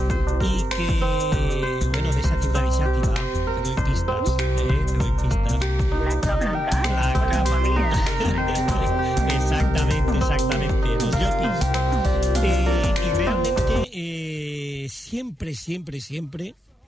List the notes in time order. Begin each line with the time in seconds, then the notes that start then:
Already playing: C2 C4 G4 A#4
0.10 C5, kick, shaker
0.27 tabla na, shaker
0.40 A#4, kick
0.58 G1, shaker
0.71 C5, finger snap, shaker
0.88 kick, tabla tin, shaker
1.01 C4
1.20 tabla tin, shaker
1.32 C2 G4, kick, tabla na, shaker
1.50 tabla na, tabla tin, shaker
1.63 C5
1.81 C2, shaker
1.94 A#4, finger snap, shaker
2.12 shaker
2.24 C2 C5, kick
2.42 tabla tin, shaker
2.55 C4, shaker
2.73 tabla tin, shaker
2.85 G4
3.03 G1, kick, shaker
3.16 C5, finger snap, shaker
3.34 tabla ge, shaker
3.47 A#4, tabla tin
3.65 shaker
3.77 C2 C5, kick, tabla na, shaker
3.95 tabla na, tabla tin, tabla ge, shaker
4.08 C4
4.26 C2, shaker
4.39 G4, finger snap, shaker
4.57 tabla na, shaker
4.69 C2 C5, kick
4.88 tabla tin, shaker
5.00 A#4, kick, shaker
5.18 tabla na, shaker
5.31 G1 A#3, kick
5.49 C2, shaker
5.61 G4, finger snap, shaker
5.79 kick, tabla tin, shaker
5.92 D#4
6.11 tabla tin, shaker
6.23 C2 C3 D#4 D#5, kick, open hi-hat, tabla na, shaker
6.34 C4
6.41 mid tom, tabla na, tabla tin, shaker
6.53 G4 A#4 G5
6.62 A#4
6.71 C2, open hi-hat, shaker
6.84 C5, finger snap, mid tom, open hi-hat, shaker
7.03 shaker
7.15 C2 C4, kick, open hi-hat
7.33 mid tom, open hi-hat, tabla tin, shaker
7.44 G4 D#5 C6, open hi-hat, shaker
7.63 tabla tin, shaker
7.76 D#4 A#5, mid tom
7.94 G1, kick, open hi-hat, shaker
8.06 A#4, finger snap, open hi-hat, shaker
8.25 mid tom, tabla ge, shaker
8.31 A#5
8.37 C5 G5, tabla tin
8.55 open hi-hat, shaker
8.67 C2 C4, kick, mid tom, open hi-hat, tabla na, shaker
8.87 tabla tin, tabla ge, shaker
8.99 G4
9.17 C2, mid tom, open hi-hat, shaker
9.30 D#4, finger snap, open hi-hat, shaker
9.48 shaker
9.60 C2 A#4, kick, mid tom, open hi-hat
9.78 open hi-hat, tabla tin, shaker
9.90 C5, kick, open hi-hat, shaker
10.08 mid tom, tabla na, shaker
10.21 C4, kick
10.39 G1, open hi-hat, shaker
10.52 G4, finger snap, mid tom, open hi-hat, shaker
10.69 kick, tabla tin, shaker
10.82 D#4
11.00 mid tom, open hi-hat, tabla tin, shaker
11.12 C2 A#4 F5, kick, open hi-hat, tabla na, shaker
11.31 tabla na, tabla tin, shaker
11.43 F4 C5, mid tom
11.61 C2 G5, open hi-hat, shaker
11.74 C4, finger snap, open hi-hat, shaker
11.92 mid tom, shaker
12.04 C2 G4 D5, kick, open hi-hat
12.13 D5
12.23 open hi-hat, tabla tin, shaker
12.35 D4 F5, mid tom, open hi-hat, shaker
12.53 tabla tin, shaker
12.65 A#4 D5, tabla tin
12.83 G1, kick, mid tom, open hi-hat, shaker
12.96 C5, finger snap, open hi-hat, shaker
13.13 tabla ge, shaker
13.26 C4 C5, mid tom, tabla tin
13.45 open hi-hat, shaker
13.56 C2 G4, kick, open hi-hat, tabla na, shaker
13.74 mid tom, tabla na, tabla tin, tabla ge, shaker